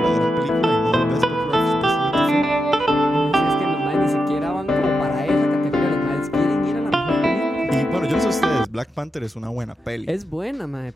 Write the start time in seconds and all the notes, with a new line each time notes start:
Already playing: B4
0.03 E3 A3 B3 E4
0.49 E3 A3 B3 E4
0.64 A4
0.93 B2 E3 A3 E4 C5
1.23 B4
1.53 E3 A3 B3 E4 A4
1.84 G4
2.13 D3 G3 C4 D4 E4
2.29 D4
2.43 D4
2.73 A4
2.80 B4
2.88 D3 G3 C4 D4 A4
3.33 D3 G3 C4 E4 G4
3.93 D3 G3 C4 D4
4.68 D3 G3 C4 D4
4.83 D3 G3 C4 D4
5.28 D3 G3 C4 D4
5.73 D3 G3 C4 F4
6.33 D3 G3 C4 D4
6.94 F4
7.08 D3 G3 C4 D4 E4
7.23 A3 B3 C4 E4
7.68 A3 B3 C4 E4
8.13 A3 B3 C4 E4
8.43 A3 B3 C4 E4 G4